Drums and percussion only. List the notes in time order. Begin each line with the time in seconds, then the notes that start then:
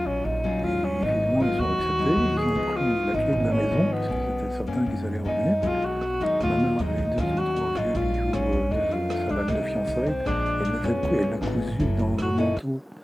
5.63 kick, closed hi-hat
5.82 closed hi-hat
6.01 cross-stick, closed hi-hat
6.21 closed hi-hat
6.40 kick, cross-stick, closed hi-hat
6.59 closed hi-hat
6.79 closed hi-hat
6.98 kick, closed hi-hat
7.18 kick, cross-stick, closed hi-hat
7.37 closed hi-hat
7.56 closed hi-hat
7.76 cross-stick, closed hi-hat
7.95 kick, closed hi-hat
8.14 closed hi-hat
8.33 cross-stick, closed hi-hat
8.53 kick, closed hi-hat
8.72 kick, closed hi-hat
8.91 closed hi-hat
9.10 cross-stick, closed hi-hat
9.29 closed hi-hat
9.48 kick, cross-stick, closed hi-hat
9.68 closed hi-hat
9.87 closed hi-hat
10.07 kick, closed hi-hat
10.26 kick, cross-stick, closed hi-hat
10.46 closed hi-hat
10.65 closed hi-hat
10.84 cross-stick, closed hi-hat
11.03 kick, closed hi-hat
11.23 closed hi-hat
11.42 snare
11.54 mid tom
11.67 floor tom
11.80 kick, closed hi-hat
11.99 closed hi-hat
12.19 cross-stick, closed hi-hat
12.38 closed hi-hat
12.57 kick, cross-stick, closed hi-hat